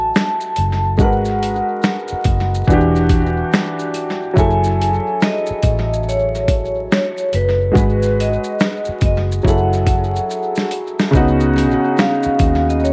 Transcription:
0.00 0.11 A1 medium
0.00 0.95 F#3 medium
0.00 0.96 E4 medium
0.00 0.97 F#4 medium
0.00 0.97 A4 medium
0.00 1.04 A5 loud
0.16 finger snap medium
0.16 snare loud
0.16 shaker medium
0.41 shaker soft
0.56 0.99 F#1 medium
0.56 closed hi-hat medium
0.56 shaker soft
0.97 1.60 G#1 loud
0.97 2.64 G#3 medium
0.97 2.65 F#4 medium
0.97 2.66 A#4 medium
0.97 kick loud
0.97 shaker medium
1.02 2.67 B4 medium
1.02 3.92 F#5 medium
1.25 shaker soft
1.43 closed hi-hat medium
1.43 shaker soft
1.83 finger snap medium
1.83 snare loud
1.83 shaker medium
2.08 shaker soft
2.12 muted fingered electric bass stroke soft
2.24 2.63 F#1 medium
2.24 kick medium
2.24 closed hi-hat medium
2.24 shaker medium
2.54 shaker medium
2.67 3.42 E1 loud
2.67 4.33 E3 medium
2.67 4.34 D4 medium
2.67 4.35 F#4 medium
2.67 kick medium
2.67 shaker medium
2.73 4.36 G4 medium
2.96 shaker soft
3.09 kick medium
3.09 closed hi-hat medium
3.09 shaker medium
3.54 finger snap medium
3.54 snare loud
3.54 shaker medium
3.79 shaker soft
3.94 closed hi-hat medium
3.94 shaker soft
4.34 4.98 F#1 loud
4.34 7.69 F#3 medium
4.34 7.70 E4 medium
4.34 7.71 G#4 medium
4.34 kick medium
4.38 7.72 A4 medium
4.38 5.25 G#5 loud
4.38 shaker medium
4.64 shaker soft
4.82 closed hi-hat medium
4.82 shaker soft
5.22 6.10 D#5 loud
5.22 finger snap medium
5.22 snare loud
5.22 shaker medium
5.46 shaker medium
5.51 muted fingered electric bass stroke soft
5.63 6.87 A1 medium
5.63 kick medium
5.63 closed hi-hat medium
5.63 shaker soft
5.93 shaker medium
6.09 6.92 C#5 medium
6.09 shaker medium
6.35 shaker soft
6.48 kick medium
6.48 closed hi-hat medium
6.48 shaker medium
6.92 7.35 C#5 medium
6.92 finger snap medium
6.92 snare loud
6.92 shaker medium
7.18 shaker soft
7.33 7.70 F#1 medium
7.33 8.21 B4 medium
7.33 closed hi-hat medium
7.33 shaker soft
7.71 9.39 G#3 medium
7.71 9.40 F#4 medium
7.71 9.41 G#4 medium
7.75 8.36 G#1 loud
7.75 9.42 B4 medium
7.75 kick medium
7.75 shaker medium
8.02 shaker soft
8.20 9.04 D#5 medium
8.20 closed hi-hat medium
8.20 shaker soft
8.44 shaker medium
8.60 finger snap medium
8.60 snare loud
8.60 shaker medium
8.85 muted fingered electric bass stroke soft
8.85 shaker soft
9.01 9.39 F#1 medium
9.01 kick medium
9.01 closed hi-hat medium
9.01 shaker medium
9.06 9.24 D#5 medium
9.32 shaker medium
9.43 10.18 F#1 loud
9.43 11.09 F#3 medium
9.43 11.10 E4 medium
9.43 11.11 G#4 medium
9.43 kick medium
9.47 11.12 A4 medium
9.47 10.69 F#5 medium
9.47 shaker medium
9.73 shaker soft
9.87 kick medium
9.87 closed hi-hat medium
9.87 shaker soft
10.16 shaker soft
10.31 shaker medium
10.56 snare medium
10.56 shaker soft
10.71 closed hi-hat medium
10.71 shaker soft
10.99 snare medium
10.99 shaker soft
11.11 11.74 C#2 loud
11.11 12.93 C#3 medium
11.11 12.93 B3 medium
11.11 12.93 D#4 medium
11.11 kick loud
11.15 12.93 F#4 medium
11.15 shaker medium
11.40 shaker soft
11.58 closed hi-hat medium
11.58 shaker soft
11.98 12.70 F5 medium
11.98 finger snap medium
11.98 snare loud
11.98 shaker medium
12.23 muted fingered electric bass stroke soft
12.23 shaker medium
12.39 12.93 D#2 medium
12.39 kick medium
12.39 closed hi-hat medium
12.39 shaker medium
12.69 12.75 D#5 medium
12.69 shaker medium
12.84 12.93 C#5 medium
12.84 shaker medium

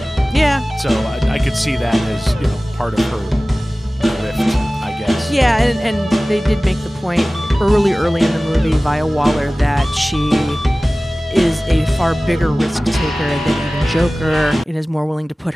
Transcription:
0.00 0.14 E1 medium
0.00 0.31 B3 medium
0.00 0.30 E4 medium
0.00 0.31 G#4 medium
0.00 0.18 E5 medium
0.17 0.34 E1 loud
0.17 0.34 G5 medium
0.17 kick loud
0.34 0.83 A1 medium
0.34 4.50 A3 medium
0.34 4.50 E4 medium
0.34 4.50 A4 medium
0.34 0.69 A5 loud
0.34 kick loud
0.34 open hi-hat medium
0.71 0.87 G5 loud
0.88 1.20 C2 loud
0.88 2.42 E5 loud
0.88 snare loud
0.88 open hi-hat medium
1.21 1.38 D2 loud
1.21 kick loud
1.40 1.72 A1 medium
1.40 kick medium
1.40 open hi-hat medium
1.76 1.91 C2 medium
1.91 2.24 A1 medium
1.91 snare loud
1.91 open hi-hat medium
2.26 2.43 A1 medium
2.26 kick loud
2.44 2.93 A1 medium
2.44 kick loud
2.44 open hi-hat medium
2.96 3.30 C2 loud
2.96 snare loud
2.96 open hi-hat medium
3.31 3.48 D2 loud
3.31 kick loud
3.48 3.81 A1 medium
3.48 kick medium
3.48 open hi-hat medium
3.84 4.00 C2 loud
4.01 4.34 G1 medium
4.01 4.19 D5 loud
4.01 snare loud
4.01 open hi-hat medium
4.19 4.36 E5 medium
4.35 4.52 D2 medium
4.35 4.54 G5 medium
4.35 snare medium
4.46 snare medium
4.52 5.03 D2 medium
4.52 8.68 A3 medium
4.52 8.68 D4 medium
4.52 8.68 A4 medium
4.52 4.87 A5 medium
4.52 kick medium
4.52 open hi-hat medium
4.87 5.05 G5 medium
5.05 5.39 E2 medium
5.05 6.59 D5 loud
5.05 snare loud
5.05 open hi-hat medium
5.41 5.58 F#2 loud
5.41 kick loud
5.59 5.91 D2 medium
5.59 kick medium
5.59 open hi-hat medium
5.94 6.10 E2 medium
6.10 6.43 D2 medium
6.10 snare loud
6.10 open hi-hat medium
6.45 6.62 D2 medium
6.45 kick loud
6.63 7.12 D2 medium
6.63 kick loud
6.63 open hi-hat medium
7.16 7.48 E2 medium
7.16 snare loud
7.16 open hi-hat medium
7.35 7.51 D6 medium
7.50 7.67 F#2 loud
7.50 kick loud
7.55 7.71 B5 medium
7.68 8.01 D2 medium
7.68 7.87 A5 medium
7.68 kick medium
7.68 open hi-hat medium
7.88 8.04 G5 loud
8.02 8.19 E2 medium
8.02 8.21 E5 loud
8.19 8.52 D2 medium
8.19 snare loud
8.19 open hi-hat medium
8.24 8.73 D5 loud
8.54 8.71 D2 medium
8.54 kick loud
8.70 9.21 E1 medium
8.70 8.89 C4 medium
8.70 8.89 F4 medium
8.70 8.89 A4 medium
8.70 kick loud
8.70 open hi-hat medium
8.88 12.88 B3 medium
8.88 12.88 E4 medium
8.88 12.88 G#4 medium
9.24 9.57 G1 medium
9.24 snare loud
9.24 open hi-hat medium
9.59 9.76 A1 loud
9.59 kick loud
9.77 10.09 E1 medium
9.77 9.95 D6 loud
9.77 kick medium
9.77 open hi-hat medium
9.97 10.13 G5 loud
10.12 10.29 G1 loud
10.12 10.30 D6 loud
10.30 10.63 E1 medium
10.30 10.48 G5 loud
10.30 snare loud
10.30 open hi-hat medium
10.49 10.65 D6 loud
10.65 10.81 E1 medium
10.65 10.82 G5 loud
10.65 kick loud
10.82 11.31 E1 loud
10.82 12.37 E5 loud
10.82 kick loud
10.82 open hi-hat medium
11.35 11.68 G1 loud
11.35 snare loud
11.35 open hi-hat medium
11.70 11.86 A1 loud
11.70 kick loud
11.88 12.20 E1 medium
11.88 kick medium
11.88 open hi-hat medium
12.22 12.39 G1 loud
12.41 12.73 D2 medium
12.41 kick medium
12.59 snare medium
12.75 12.92 A1 medium
12.75 mid tom medium
12.86 snare medium
12.92 13.43 E1 medium
12.92 13.45 E2 medium
12.92 13.46 B2 medium
12.92 13.46 E3 medium
12.92 13.11 C4 medium
12.92 13.10 F4 medium
12.92 13.10 A4 medium
12.92 kick loud
12.92 crash medium
13.10 14.64 B3 medium
13.10 14.64 E4 medium
13.10 14.64 G#4 medium
13.28 13.80 D5 medium
13.28 open hi-hat soft
13.45 13.78 G1 medium
13.45 13.79 G2 medium
13.45 13.80 D3 medium
13.45 13.80 G3 medium
13.45 snare loud
13.45 open hi-hat medium
13.81 13.98 A1 medium
13.81 13.99 A2 medium
13.81 13.99 E3 medium
13.81 13.99 A3 loud
13.81 14.33 B4 medium
13.81 kick loud
13.81 open hi-hat medium
13.99 14.31 E1 medium
13.99 14.27 E2 medium
13.99 14.27 B2 medium
13.99 kick medium
13.99 open hi-hat medium
14.33 14.51 G1 medium
14.33 14.51 G2 medium
14.33 14.51 D3 medium
14.33 14.51 G3 loud
14.33 14.51 G4 medium
14.33 open hi-hat soft
14.51 14.64 E1 medium
14.51 14.64 E2 medium
14.51 14.64 B2 medium
14.51 14.64 E4 medium
14.51 snare medium
14.51 open hi-hat medium

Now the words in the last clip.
yeah So I, I could see that as you know part of her grift, I guess. Yeah, and and they did make the point early, early in the movie via Waller that she is a far bigger risk taker than even Joker and is more willing to put